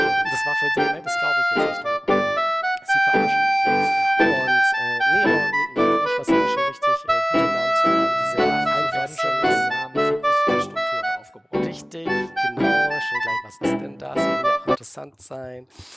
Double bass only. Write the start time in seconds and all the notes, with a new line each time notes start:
2.09 G1
3.14 D2
3.67 G1
4.21 G1
5.24 G1
5.77 G1
6.29 A1
7.34 E1
7.86 A1
8.11 C2
8.37 D2
9.43 A1
9.94 D2
10.48 G1
11.54 D2
12.06 G1
12.57 A1
13.62 E1
14.15 A1
14.67 D2